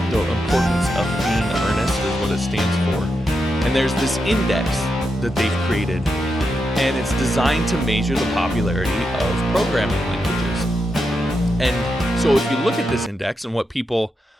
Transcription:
Already playing: C3 E3 G3 C4 E4 G4
0.13 E2 C3 G3 C4 E4 G4, kick, open hi-hat, shaker
0.48 F1 F2 C3 F3 A3 C4 F4 G5, kick, snare, shaker
0.66 F5, kick
0.83 C2 F2 C3 F3 A3 C4 G5, kick, shaker
1.01 F5, snare, shaker
1.19 C2 F2 C3 F3 A3 C4 F4 G5, snare, shaker
1.36 kick
1.41 F5
1.53 B1 F2 C3 F3 A3 C4 F4 E5, snare
1.70 floor tom
1.87 C2 C3 G3 C4, kick, crash, shaker
2.21 C2 C3 G3, open hi-hat, shaker
2.56 F2 F3 C4 F4, snare, open hi-hat, shaker
2.91 C2 C3 G3, open hi-hat, shaker
3.26 D#2 D#3 A#3 D#4, kick, open hi-hat, shaker
3.61 C2 C3 G3 C4, kick, open hi-hat, shaker
3.96 snare, open hi-hat, shaker
4.30 A#1 A#2 F3 A#3, kick, open hi-hat, shaker
4.65 C2 C3 G3 C4, kick, open hi-hat, shaker
5.01 C2 C3 G3, open hi-hat, shaker
5.36 F2 F3 C4 F4, snare, open hi-hat, shaker
5.70 C2 C3 G3, open hi-hat, shaker
6.06 D#2 D#3 A#3 D#4, kick, open hi-hat, shaker
6.41 C2 C3 G3 C4, kick, open hi-hat, shaker
6.75 snare, open hi-hat, shaker
7.10 A#1 A#2 F3 A#3, kick, open hi-hat, shaker
7.45 A#1 A#2 F3 A#3, kick, open hi-hat, shaker
7.80 A#1 A#2 F3, open hi-hat, shaker
8.15 D2 D3 A3 D4, snare, open hi-hat, shaker
8.50 A#1 A#2 F3, open hi-hat, shaker
8.85 C2 C3 G3 C4, kick, open hi-hat, shaker
9.20 A#1 A#2 F3 A#3, kick, open hi-hat, shaker
9.55 snare, open hi-hat, shaker
9.90 G1 G2 D3 G3, kick, open hi-hat, shaker
10.25 A#1 A#2 F3 A#3, kick, open hi-hat, shaker
10.59 A#1 A#2 F3, open hi-hat, shaker
10.95 D2 D3 A3 D4, snare, open hi-hat, shaker
11.29 A#1 A#2 F3, open hi-hat, shaker
11.64 C2 C3 G3 C4, kick, open hi-hat, shaker
12.00 A#1 A#2 F3 A#3, kick, open hi-hat, shaker
12.35 A#2 A#3 F4 A#4, snare, open hi-hat, shaker
12.72 snare, shaker
12.89 floor tom

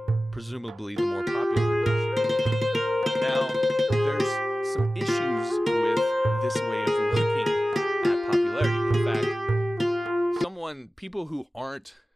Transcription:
Already playing: C5
0.08 darbuka dum
0.24 darbuka ka
0.39 darbuka ka
0.68 darbuka tek
0.84 darbuka ka
0.96 F4, darbuka tek
1.27 G4, darbuka ka
1.42 darbuka ka
1.53 G#4, darbuka dum
1.83 A#4, darbuka dum
2.13 C5
2.24 C5
2.29 C5
2.39 C5
2.45 C5, darbuka dum
2.52 C5
2.59 C5, darbuka ka
2.73 A#4
3.03 C5, darbuka tek
3.15 C5, darbuka ka
3.22 C5
3.28 C5
3.33 C5, darbuka tek
3.41 C5
3.49 C5
3.54 C5
3.62 C5, darbuka ka
3.70 C5
3.76 C5, darbuka ka
3.89 G#4, darbuka dum
4.18 G4
4.64 darbuka ka
4.78 darbuka dum
4.92 darbuka ka
5.01 G4
5.07 F4
5.37 darbuka tek
5.51 G#4, darbuka ka
5.66 A#4, darbuka tek
5.96 C5, darbuka ka
6.11 darbuka ka
6.25 darbuka dum
6.40 C5, darbuka ka
6.55 A#4
6.84 G#4
7.00 darbuka ka
7.11 A#4, darbuka dum
7.16 A#4
7.42 G#4
7.73 G4, darbuka tek
7.88 darbuka ka
8.01 F4, darbuka tek
8.32 F4, darbuka ka
8.47 darbuka ka
8.60 G4, darbuka dum
8.64 G4
8.90 G#4, darbuka dum
9.14 G#4
9.20 G4, darbuka ka
9.49 darbuka dum
9.63 darbuka ka
9.77 F4, darbuka ka
10.06 darbuka tek
10.35 F4, darbuka tek
10.41 F4

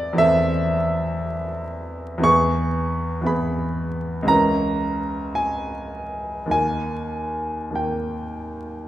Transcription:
Already playing: E2 E3 C4 A4 D5 E5
0.13 E2 E3 C4
0.18 A4 E5
2.18 E2 E3 B3
2.23 G#4 C#6
3.21 E2 E3 B3
3.26 G#4 B5
4.23 C#2 E3 C#4
4.28 A#4 A#5
5.35 G#5
6.46 D#2 D#3 A#3
6.51 A#4 G#5
7.71 D#2 D#3 A#3
7.75 A#4 G5

